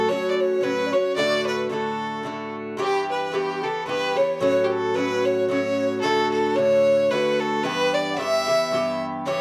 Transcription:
0.00 0.12 F#4 medium
0.00 0.12 A4 medium
0.08 0.60 A2 medium
0.08 0.62 F#3 medium
0.08 0.62 C#4 medium
0.08 0.64 F#4 medium
0.08 0.30 C#5 loud
0.08 0.38 C#5 loud
0.31 0.42 D5 medium
0.39 0.64 C#5 medium
0.39 0.65 C#5 medium
0.61 0.92 A2 medium
0.61 0.93 F#3 medium
0.61 0.93 C#4 medium
0.61 0.91 F#4 medium
0.61 0.88 B4 medium
0.61 0.95 B4 loud
0.86 0.93 D5 medium
0.91 1.17 F#3 soft
0.91 1.17 C#4 soft
0.91 1.16 F#4 soft
0.91 1.16 C#5 medium
1.16 1.68 A2 medium
1.16 1.69 D3 medium
1.16 1.71 A3 medium
1.16 1.72 F#4 medium
1.16 1.44 D5 loud
1.16 1.50 D5 medium
1.46 1.69 B4 medium
1.46 1.70 B4 medium
1.70 2.22 A2 medium
1.70 2.23 D3 medium
1.70 2.24 A3 medium
1.70 2.25 F#4 medium
1.70 2.51 A4 medium
2.23 2.77 A2 medium
2.23 2.78 D3 medium
2.23 2.78 A3 medium
2.23 2.79 F#4 medium
2.77 3.30 G2 medium
2.77 3.32 E3 medium
2.77 3.32 B3 medium
2.77 2.84 G4 medium
2.77 3.33 G4 medium
2.82 3.08 G4 loud
3.10 3.36 B4 medium
3.32 3.62 G2 medium
3.32 3.63 E3 medium
3.32 3.63 B3 medium
3.32 3.40 G4 medium
3.32 3.65 G4 medium
3.32 3.61 G4 medium
3.41 3.47 G4 medium
3.48 3.64 G4 medium
3.62 3.86 E3 soft
3.62 3.87 B3 soft
3.62 3.86 G4 soft
3.62 3.84 A4 medium
3.62 3.86 A4 medium
3.85 4.16 G2 medium
3.85 4.17 E3 medium
3.85 4.16 B3 medium
3.85 4.13 B4 medium
3.85 4.18 B4 loud
3.89 4.14 G4 medium
4.16 4.41 E3 soft
4.16 4.41 B3 soft
4.16 4.40 G4 soft
4.16 4.38 C#5 medium
4.16 4.40 C#5 medium
4.39 4.93 A2 medium
4.39 4.96 F#3 medium
4.39 4.95 C#4 medium
4.39 4.98 F#4 medium
4.39 4.71 C#5 medium
4.39 4.65 C#5 loud
4.64 4.73 G4 medium
4.70 4.96 A4 medium
4.70 4.97 A4 medium
4.94 5.47 A2 medium
4.94 5.49 F#3 medium
4.94 5.50 C#4 medium
4.94 5.27 B4 medium
4.94 5.26 B4 loud
4.98 5.51 F#4 medium
5.25 5.49 C#5 medium
5.25 5.48 C#5 medium
5.48 6.02 A2 medium
5.48 6.03 F#3 medium
5.48 6.04 C#4 medium
5.48 6.04 F#4 medium
5.48 5.98 C#5 medium
5.48 5.99 C#5 loud
6.01 6.55 A2 medium
6.01 6.56 D3 medium
6.01 6.57 A3 medium
6.01 6.30 A4 loud
6.01 6.31 A4 medium
6.05 6.58 F#4 medium
6.32 6.57 A4 loud
6.32 6.57 A4 medium
6.55 7.09 A2 medium
6.55 7.11 D3 soft
6.55 7.11 A3 medium
6.55 7.12 F#4 medium
6.55 7.12 C#5 loud
7.10 7.63 A2 medium
7.10 7.64 D3 medium
7.10 7.65 A3 medium
7.10 7.65 F#4 medium
7.10 7.41 B4 medium
7.10 7.41 B4 loud
7.40 7.65 A4 loud
7.40 7.63 A4 medium
7.63 8.16 G2 medium
7.63 8.18 E3 medium
7.63 8.20 B3 medium
7.63 8.20 G4 medium
7.63 7.96 B4 loud
7.63 7.95 B4 medium
7.93 8.12 D5 medium
7.93 8.18 D5 loud
8.12 8.21 F#5 medium
8.17 8.48 G2 medium
8.17 8.49 E3 soft
8.17 8.48 B3 medium
8.17 8.46 G4 medium
8.17 9.02 E5 loud
8.17 9.03 E5 medium
8.47 8.72 E3 soft
8.47 8.73 B3 soft
8.47 8.72 G4 soft
8.71 9.25 G2 medium
8.71 9.26 E3 medium
8.71 9.27 B3 medium
8.71 9.27 G4 medium
9.25 9.41 G2 medium
9.25 9.41 E3 medium
9.25 9.41 B3 medium
9.25 9.41 G4 medium
9.25 9.41 C#5 loud
9.25 9.41 C#5 medium

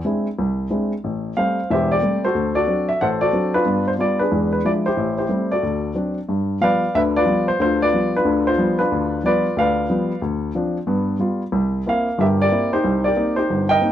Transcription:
0.05 0.26 G#3 soft
0.05 0.27 C4 soft
0.05 0.27 D4 soft
0.05 0.27 E4 medium
0.39 0.66 C2 medium
0.70 0.92 G#3 soft
0.70 0.92 C4 soft
0.70 0.92 D4 soft
0.70 0.92 E4 medium
1.04 1.32 A1 medium
1.37 1.58 G3 soft
1.37 1.59 A3 soft
1.37 1.59 C4 medium
1.37 1.71 C5 medium
1.37 1.70 F5 medium
1.70 1.98 E1 medium
1.70 1.98 E2 medium
1.70 1.91 G4 medium
1.70 2.23 C5 medium
1.70 1.91 E5 medium
1.92 2.33 G4 medium
1.92 2.21 D5 medium
2.02 2.24 G3 soft
2.02 2.24 A3 soft
2.02 2.24 C4 medium
2.25 2.55 F#4 medium
2.25 2.55 A4 medium
2.25 2.54 C5 medium
2.35 2.63 D2 medium
2.55 3.18 F#4 medium
2.55 3.01 A4 medium
2.55 2.89 D5 medium
2.67 2.89 F#3 soft
2.67 2.89 C4 soft
2.67 2.89 D4 medium
2.89 3.01 E5 medium
3.01 3.29 A1 medium
3.01 3.21 A4 medium
3.01 3.63 C5 medium
3.01 3.06 F#5 medium
3.21 3.64 F#4 medium
3.21 3.64 A4 medium
3.21 3.55 D5 medium
3.33 3.55 F#3 medium
3.33 3.55 C4 soft
3.33 3.54 D4 medium
3.54 4.16 D4 medium
3.54 3.98 F4 medium
3.54 3.85 B4 medium
3.65 3.94 G2 medium
3.65 3.94 B3 medium
3.88 3.93 C5 medium
3.99 4.21 G3 soft
3.99 4.21 B3 soft
3.99 4.21 F4 medium
3.99 4.19 D5 medium
4.19 4.64 D4 medium
4.19 4.82 G#4 medium
4.19 4.51 B4 medium
4.31 4.60 E2 medium
4.31 4.60 G#3 medium
4.53 4.66 B4 medium
4.65 4.86 F3 medium
4.65 4.87 G#3 soft
4.65 4.87 D4 soft
4.65 4.85 E4 medium
4.65 4.71 D5 medium
4.86 5.18 E4 medium
4.86 5.19 G4 medium
4.86 5.17 C5 medium
4.97 5.25 A1 medium
5.18 5.61 E4 medium
5.18 5.61 G4 medium
5.18 5.52 C5 medium
5.29 5.51 G3 soft
5.29 5.52 A3 soft
5.29 5.52 C4 soft
5.51 6.14 F#4 soft
5.51 6.14 A4 soft
5.51 5.94 D5 medium
5.63 5.91 D2 medium
5.95 6.17 F#3 soft
5.95 6.17 C4 soft
5.95 6.17 D4 medium
6.29 6.57 G2 medium
6.61 6.83 F3 soft
6.61 6.83 G3 soft
6.61 6.84 B3 medium
6.61 6.96 B4 medium
6.61 7.15 D5 medium
6.61 6.96 F5 medium
6.95 7.23 D2 medium
6.95 7.23 D3 medium
6.95 7.16 B4 medium
6.95 7.00 E5 loud
7.16 7.61 F4 medium
7.16 7.78 B4 medium
7.16 7.46 D5 medium
7.26 7.48 F3 medium
7.26 7.49 G3 soft
7.26 7.49 B3 medium
7.48 7.60 C5 medium
7.60 7.88 D2 medium
7.60 7.88 D3 medium
7.60 7.83 F4 medium
7.60 7.80 C5 medium
7.82 8.16 F4 medium
7.82 8.15 B4 medium
7.82 8.12 D5 loud
7.93 8.14 F3 soft
7.93 8.15 G3 soft
7.93 8.15 B3 medium
8.16 8.77 D4 medium
8.16 8.47 F4 medium
8.16 8.49 B4 medium
8.25 8.53 D2 medium
8.25 8.53 D3 medium
8.47 8.78 F4 medium
8.47 8.80 C5 medium
8.58 8.80 F3 medium
8.58 8.80 G3 soft
8.58 8.80 B3 medium
8.79 9.41 D4 medium
8.79 9.26 F4 medium
8.79 9.21 B4 medium
8.92 9.20 D2 medium
9.24 9.45 F3 medium
9.24 9.46 G3 soft
9.24 9.46 B3 medium
9.24 9.87 F4 medium
9.24 9.58 B4 medium
9.24 9.59 D5 medium
9.57 9.85 D2 medium
9.57 10.20 B4 medium
9.57 10.20 D5 medium
9.57 10.19 F5 medium
9.89 10.11 F3 medium
9.89 10.11 G3 soft
9.89 10.11 B3 medium
10.22 10.50 D2 medium
10.55 10.76 F3 medium
10.55 10.77 C4 soft
10.55 10.77 D4 medium
10.87 11.15 G2 medium
10.87 11.16 B3 medium
11.19 11.41 G3 medium
11.19 11.42 B3 soft
11.19 11.42 F4 medium
11.52 11.81 C2 medium
11.86 12.08 A#3 medium
11.86 12.08 C4 soft
11.86 12.08 E4 medium
11.86 12.19 A#4 medium
11.86 12.21 F5 medium
12.18 12.46 G1 medium
12.18 12.47 G2 medium
12.18 12.40 G4 medium
12.18 12.40 A#4 medium
12.18 12.26 E5 medium
12.41 12.72 G4 medium
12.41 12.83 A#4 medium
12.41 12.71 D5 loud
12.51 12.73 A#3 medium
12.51 12.73 C4 soft
12.51 12.73 E4 medium
12.73 13.15 D#4 medium
12.73 13.04 G4 medium
12.73 13.06 C5 medium
12.84 13.12 C2 medium
13.04 13.36 G4 medium
13.04 13.66 A#4 medium
13.04 13.38 D5 medium
13.16 13.38 A#3 medium
13.16 13.38 C4 soft
13.16 13.36 D#4 medium
13.36 13.80 D#4 medium
13.36 13.91 G4 medium
13.36 13.67 C5 medium
13.50 13.78 G1 medium
13.69 13.91 A#4 medium
13.69 13.91 D#5 medium
13.69 13.91 G5 loud
13.81 13.91 A#3 medium
13.81 13.91 C4 soft
13.81 13.91 D#4 medium

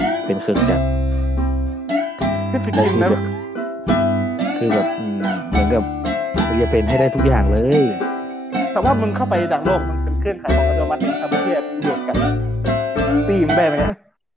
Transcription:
0.00 0.24 D4 medium
0.00 0.53 E4 medium
0.00 0.24 F4 medium
0.00 0.23 G4 medium
0.00 0.22 B4 medium
0.00 0.52 E5 medium
0.00 0.57 G5 medium
0.23 0.55 D4 soft
0.23 0.54 B4 soft
0.54 1.63 C2 medium
0.54 1.36 C4 medium
0.54 1.86 C4 medium
0.54 1.37 E4 medium
0.54 1.36 G4 medium
0.54 1.86 C5 medium
0.54 1.90 E5 loud
1.37 2.20 C4 soft
1.37 2.22 E4 medium
1.37 2.20 G4 soft
1.89 2.19 E4 medium
1.89 2.20 E5 medium
1.89 2.20 G5 medium
2.20 3.28 G2 medium
2.20 3.04 C4 medium
2.20 2.69 E4 medium
2.20 3.05 E4 medium
2.20 3.04 G4 medium
2.20 2.69 E5 medium
2.20 2.74 G5 medium
2.73 3.51 G4 medium
2.73 3.52 A5 medium
2.73 3.51 C6 medium
3.04 3.55 C4 medium
3.04 3.56 E4 medium
3.04 3.55 G4 medium
3.55 3.88 C4 soft
3.55 3.88 E4 soft
3.55 3.87 B4 soft
3.87 4.20 G2 medium
3.87 4.35 B3 medium
3.87 4.68 D4 medium
3.87 4.69 E4 medium
3.87 4.69 G4 medium
3.87 4.70 B4 medium
3.87 4.35 B4 medium
3.87 4.39 E5 loud
4.39 4.69 D4 medium
4.39 4.68 D5 medium
4.39 4.68 F#5 medium
4.69 5.21 D4 medium
4.69 5.20 E4 medium
4.69 5.20 G4 medium
4.69 5.19 B4 medium
4.69 5.18 E5 medium
4.69 4.85 F#5 medium
4.73 4.85 D#4 medium
4.85 5.19 E4 medium
4.85 5.23 G5 medium
5.20 5.52 B3 medium
5.20 5.52 D4 soft
5.20 5.52 E4 soft
5.20 5.52 B4 medium
5.20 5.51 B4 medium
5.25 5.52 D5 medium
5.52 6.06 D2 loud
5.52 6.04 D4 soft
5.52 6.01 D4 medium
5.52 6.02 E4 medium
5.52 6.03 G4 medium
5.52 6.04 B4 medium
5.52 6.00 D5 medium
5.52 6.06 F#5 medium
6.04 6.34 C4 medium
6.04 6.36 D4 soft
6.04 6.35 E4 soft
6.04 6.34 C5 medium
6.04 6.35 E5 medium
6.34 6.88 D2 loud
6.34 7.18 D4 medium
6.34 7.18 E4 medium
6.34 6.84 E4 medium
6.34 7.18 G4 medium
6.34 7.19 B4 medium
6.34 6.84 E5 medium
6.40 6.90 A5 medium
6.88 7.66 E4 medium
6.88 7.66 E5 medium
6.88 7.73 G5 loud
7.17 7.51 C2 medium
7.17 8.00 C4 medium
7.17 8.00 E4 medium
7.17 7.99 G4 medium
7.17 8.00 B4 medium
7.72 8.49 C4 medium
7.72 8.49 D5 medium
7.72 8.57 F#5 loud
8.00 8.52 C4 medium
8.00 8.52 E4 medium
8.00 8.51 G4 medium
8.00 8.52 B4 medium
8.52 8.82 C4 medium
8.52 8.85 C4 soft
8.52 8.83 E4 soft
8.52 8.81 C5 medium
8.52 8.86 E5 medium
8.83 9.37 G2 loud
8.83 10.14 B3 medium
8.83 9.34 E4 medium
8.83 9.34 G4 medium
8.83 9.33 B4 medium
8.83 10.14 B4 medium
8.87 10.15 D5 medium
9.35 9.65 E4 soft
9.35 9.65 B4 medium
9.65 10.19 C#2 loud
9.65 10.49 E4 medium
9.65 10.48 G4 medium
9.65 10.49 B4 medium
10.48 10.82 D2 medium
10.48 10.97 C4 medium
10.48 11.31 D4 medium
10.48 11.31 F#4 medium
10.48 11.31 A4 medium
10.48 11.31 C5 medium
10.48 10.97 C5 medium
10.48 11.02 E5 loud
11.00 11.29 D4 medium
11.00 11.31 D5 medium
11.00 11.32 F#5 medium
11.31 11.44 C#4 medium
11.31 11.82 D4 medium
11.31 11.82 A4 medium
11.31 11.83 C5 medium
11.31 11.80 D5 medium
11.31 11.45 F#5 medium
11.44 11.79 D4 medium
11.44 11.84 G5 medium
11.82 12.12 B3 medium
11.82 12.13 D4 soft
11.82 12.14 F#4 soft
11.82 12.13 B4 medium
11.82 12.14 D5 medium
12.13 12.67 A1 loud
12.13 12.64 D4 medium
12.13 12.28 D4 medium
12.13 12.64 F#4 medium
12.13 12.65 A4 medium
12.13 12.63 C5 medium
12.13 12.29 D5 medium
12.13 12.29 F#5 loud
12.64 12.95 C4 medium
12.64 12.95 D4 soft
12.64 12.95 F#4 medium
12.64 12.96 C5 medium
12.64 12.98 E5 medium
12.95 13.50 A1 medium
12.95 13.15 C#4 medium
12.95 13.77 D4 medium
12.95 13.77 A4 medium
12.95 13.77 C5 medium
12.95 13.17 F5 medium
12.99 13.45 D5 medium
13.15 13.45 D4 medium
13.15 13.49 F#5 medium
13.48 13.90 E4 medium
13.48 13.90 E5 medium
13.48 13.90 G5 loud
13.77 13.90 G1 loud
13.77 13.90 D4 medium
13.77 13.90 E4 medium
13.77 13.90 A4 medium
13.77 13.90 B4 medium

